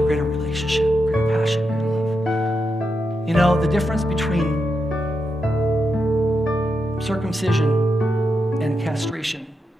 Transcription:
Already playing: D2 F#3 A4
0.10 D4
0.61 A4
1.14 A2 C#5
1.69 A3
2.26 E4 F#5
2.80 G4 E5
3.34 D2 D5
3.87 A3
4.39 D4 C#5
4.91 F#4 D5
5.43 A2 E5
5.93 A3
6.46 D4 D5
6.97 F#4
7.47 A2 G4
8.00 A3 F#4
8.52 C#4
9.02 E4

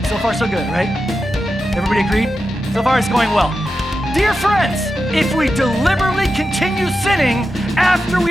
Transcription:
0.04 C1 C2 G2 C3 D#5, kick, open hi-hat
0.18 E5
0.30 C1 C2 G2 F5
0.44 C2 G2 G5
0.56 C1 C2 G2 G5, open hi-hat
0.69 G#5
0.82 C1 C2 G2 G5
0.96 C2 G2 F#5
1.08 C1 C2 G2 F5, snare, open hi-hat
1.22 D5
1.34 C1 C2 G2 A#4, kick
1.46 C2 G2 D5
1.59 C1 C2 G2 D#5, open hi-hat
1.63 C2 G2
1.73 G5, kick
1.86 C2 G2 A#5, kick
1.99 C2 G2 G#5
2.11 C1 C2 G2 G5, kick, open hi-hat
2.25 C5
2.37 C1 C2 G2
2.41 C2
2.49 C2 G2
2.54 C2 G2
2.63 C1 C2 G2, open hi-hat
2.75 E5
2.88 C1 C2 G2 F5
3.01 C2 G2 G5
3.14 G#1 G#2 D#3 G#3 G#5, snare, open hi-hat
3.27 A#5
3.40 G#2 D#3 C6, kick
3.52 D6
3.56 G#2 D#3
3.66 F1 F2 C3 F3 C6, open hi-hat
3.79 kick
3.92 B1 F2 C3, kick
4.04 F2 C3 G#5
4.18 C1 C2 G2 C3 G5, kick, open hi-hat
4.28 F5
4.36 G5
4.45 C1 C2 G2 G#5
4.56 C2 G2 F5
4.60 C2
4.70 C1 C2 G2 D#5, open hi-hat
4.85 D5
4.97 C1 C2 G2 C5
5.10 C2 G2 A#4
5.21 C1 C2 G2 C5, snare, open hi-hat
5.32 D5
5.39 C5
5.48 C1 C2 G2 A#4, kick
5.61 C2 G2 D5
5.73 C1 C2 G2 D#5, open hi-hat
5.86 D5, kick
5.98 C2 G2 F5, kick
6.12 C2 G2 G5
6.25 C1 C2 G2, kick, open hi-hat
6.51 C1 C2 G2
6.65 C2 G2
6.77 C1 C2 G2, open hi-hat
7.03 C1 C2 G2
7.16 C2 G2
7.29 C1 C2 G2, snare
7.42 snare
7.55 C2 G2, snare
7.68 C2 G2, snare
7.80 A#1 A#2 F3 A#3, snare
7.95 snare
8.08 A#1 A#2 F3, snare
8.20 A#2 F3, snare

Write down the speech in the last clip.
so far so good, right? Everybody agreed? So far it's going well. Dear friends, if we deliberately continue sinning after we